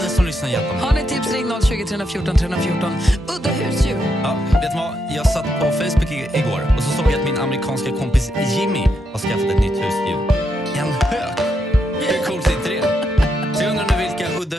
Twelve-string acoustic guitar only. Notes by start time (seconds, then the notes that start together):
Already playing: F3 A3 C4 F4 A4
0.17 F3 A3
0.54 F3 A3 C4 F4 A4
1.11 F3 A3 C4 F4 A4
1.62 A2 E3 G3
2.19 A2 E3 G3
2.54 A2 E3 G3 C4 E4 A4
3.06 A2 E3 G3
3.43 A2 E3 G3 C4 E4 A4
4.00 A2 E3 G3 C4 E4 A4
4.52 D3 F3 A3
5.08 D3 F3 A3
5.44 D3 F3 A3 D4 E4 A4
5.97 D3 F3 A3
6.33 D3 F3 A3 D4 E4 A4
6.89 D3 F3 A3 D4 E4 A4
7.04 G3 D4 G4 A#4
7.97 G3 D4
8.34 G3 D4 G4 A#4
8.86 G3
9.22 G3 D4 G4 A#4
9.78 G3 D4 G4 A#4
10.29 F3 A3 D4 A4 C5
10.85 D4 A4 C5
11.38 A3 D4 A4 C5
11.93 D4 A4 C5
12.44 A3 D4 A4 C5
12.82 A3 D4 A4 C5
13.18 D3 A3 D4 F4 A4
13.75 D4 F4 A4
14.26 A3 D4 F4 A4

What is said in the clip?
ni som lyssnar hjälpa mig? Har ni tips, ring 020 314 314. Udda husdjur. Ja, vet du vad? Jag satt på Facebook i- igår och så såg jag att min amerikanska kompis Jimmy har skaffat ett nytt husdjur. En hök. Hur coolt är inte det? Så jag undrar nu vilka udda